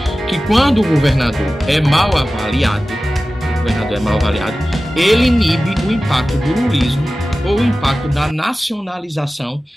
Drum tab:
HH |xxxx--xxxxxx----|x-xx-xxxx-xx--ox|xxxx-xxxxxxx--ox|x-xx-xxxx-xx--ox|
SD |----o-------o---|-o--o-------o---|-o--o-------o---|-o--o-------o---|
T2 |--------------o-|----------------|----------------|----------------|
FT |---------------o|----------------|----------------|----------------|
BD |o---o---o---o---|o---o---o---o---|o---o---o---o---|o---o---o---o---|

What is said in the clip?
que quando o governador é mal avaliado, o governador é mal avaliado, ele inibe o impacto do lulismo ou o impacto da nacionalização